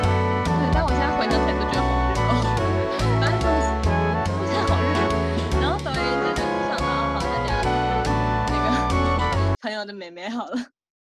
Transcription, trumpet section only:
0.05 A4 D5 F#5 B5
0.47 F#4 B4 D5 A5
0.74 D4 A4 B4 F#5
0.89 D4 A4 B4 F#5
1.26 G#5
1.30 F#4 B4 D5 A5
1.73 B4 F#5 A5 C#6
2.15 A4 D5 F#5 B5
2.43 F#4 B4 D5 A5
2.58 A3 E4 F#4 C#5
3.00 C#4 F#4 A4 E5
3.43 F#4 C#5 E5 A5
3.85 E4 A4 C#5 G#5
4.13 F#4 C#5 E5 A5
4.28 A3 E4 F#4 C#5
5.95 C#4 G#4 B4 F5
6.38 F4 B4 C#5 G#5
6.79 B4 F5 G#5 C#6
7.21 G#4 C#5 F5 B5
7.48 F4 B4 C#5 G#5
7.63 D4 A4 B4 F#5
8.06 F#4 B4 D5 A5
8.49 B4 F#5 A5 D6
8.92 A4 D5 F#5 C#6
9.19 A4 D5 F#5 B5
9.33 A3 E4 F#4 C#5

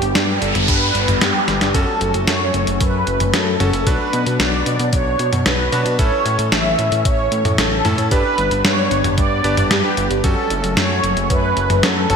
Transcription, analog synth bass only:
0.02 G1
0.15 G2
0.42 G1
0.55 G1
0.68 G2
0.95 G1
1.08 G1
1.22 G2
1.48 G1
1.61 G1
1.74 F#2
2.01 F#1
2.15 F#1
2.28 F#2
2.54 F#1
2.68 F#1
2.81 F#2
3.07 F#1
3.21 F#1
3.34 F#2
3.60 F#1
3.74 F#1
3.87 B1
4.13 B2
4.27 B2
4.40 B1
4.66 B2
4.80 B2
4.93 B1
5.20 B2
5.33 B2
5.46 B1
5.73 B2
5.86 B2
5.99 A1
6.26 A2
6.39 A2
6.52 A1
6.79 A2
6.92 A2
7.05 A1
7.32 A2
7.45 A2
7.58 A1
7.85 A2
7.98 A2
8.12 G2
8.38 G1
8.51 G1
8.65 G2
8.91 G1
9.04 G1
9.18 G2
9.44 G1
9.58 G1
9.71 G2
9.97 G1
10.11 G1
10.24 F#2
10.50 F#1
10.64 F#1
10.77 F#2
11.04 F#1
11.17 F#1
11.30 F#2
11.57 F#1
11.70 F#1
11.83 F#2
12.10 F#1

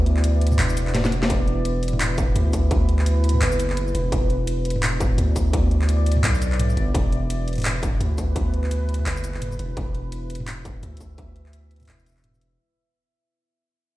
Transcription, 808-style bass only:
Already playing: D2
0.59 E1
1.30 E1
2.36 D2
3.42 F#1
3.95 E1
4.12 E1
5.18 D2
6.24 B1
6.77 G1
6.95 E1
8.01 D2
9.06 F#1
9.59 E1
9.77 E1
10.83 D2
11.89 E1

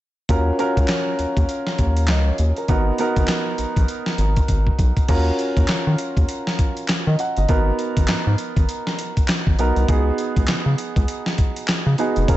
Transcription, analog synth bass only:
0.29 D#2
0.77 C#2
1.19 D#2
1.37 D#2
1.79 D#2
2.09 C#2
2.39 D#2
2.69 G#1
3.16 G#1
3.58 A#1
3.77 A#1
4.18 G#1
4.49 G#1
4.79 B1
5.08 D#2
5.57 D#2
5.69 D#3
5.87 D#3
6.17 D#2
7.07 D#3
7.37 G1
7.49 G#1
7.97 G#1
8.09 G#2
8.27 G#2
8.56 G#1
9.47 G#1
9.58 B1
9.76 C2
9.88 C#2
10.36 C#2
10.48 C#3
10.66 C#3
10.96 C#2
11.86 C#3
12.17 F1
12.28 F#1

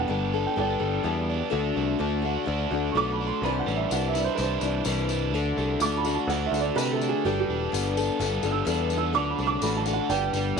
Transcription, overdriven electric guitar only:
Already playing: G3 B3
0.10 D4
0.34 A4
0.57 D4
0.80 G3
1.05 B3
1.30 D4
1.52 D3
1.77 A3
2.00 D4
2.26 F#4
2.48 D4
2.73 D3
2.95 A3
3.21 D4
3.43 C3
3.66 G3
3.90 D4
4.13 E4
4.36 D4
4.60 E3
4.85 G3
5.10 D4
5.33 D3
5.57 A3
5.82 D4
6.06 F#4
6.30 D4
6.54 D3
6.78 A3
7.02 D4
7.26 G3
7.50 D4
7.73 B3
7.98 A4
8.20 B3
8.45 G3
8.70 D4
8.93 B3
9.16 D3
9.40 D4
9.63 F#4
9.88 A4
10.11 G3
10.34 G3

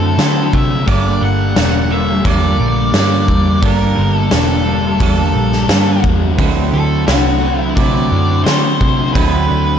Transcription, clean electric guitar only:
Already playing: D3 F#3 C4 E4 A4
0.18 F#3 C4 E4 A4
0.87 G3 A#3 D4 A4
1.56 G3 A#3 D4 A4
1.91 A#3 D4 A4
2.25 G3 A#3 D4 A4
2.94 G3 A#3 D4 A4
3.62 G3 A#3 D4 A4
4.31 G3 A#3 D4 A4
4.66 A#3 D4 A4
5.01 G3 A#3 D4 A4
5.69 G3 A#3 D4 A4
6.38 D3 F#3 C4 E4 A4
7.07 F#3 C4 E4 A4
7.41 C4 E4 A4
7.77 D3 F#3 C4 E4 A4
8.46 F#3 C4 E4 A4
9.15 D3 F#3 C4 E4 A4

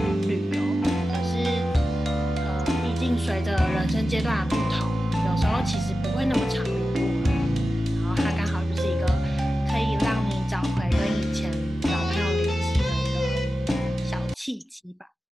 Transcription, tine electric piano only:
Already playing: F3 A3 B3
0.06 G4
0.52 B3 D4
1.10 B4 F#5
1.14 G5
1.45 B4 G5
1.75 D5 F5
2.06 D5 F5
2.37 F5
3.57 E3 F#3 C4
4.51 C6
5.13 E3 F#3 C4 A5
5.41 F3 A3 B3 G5
5.74 F5
6.04 D5
6.34 A4
6.66 G4
6.95 C#4 E4
7.23 C#3 G3 B3
8.78 C5
9.09 F5
9.39 G5
9.70 A5
10.91 A3 E4 F#4 C5

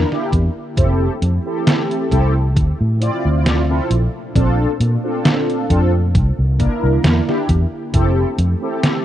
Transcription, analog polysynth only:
0.12 A#3 D4 E4 G4
0.77 C4 E4 G4 A4
1.46 C4 E4 G4 A4
2.11 C4 E4 G4 A4
3.00 C4 E4 F4 D5
3.69 C4 E4 F4 A4
4.35 C4 D4 F4 A4
5.03 C4 D4 F4 A4
5.69 C4 D4 F4 A4
6.58 A#3 D4 E4 A#4
7.27 A#3 D4 E4 G4
7.93 C4 E4 G4 A4
8.62 C4 E4 G4 A4

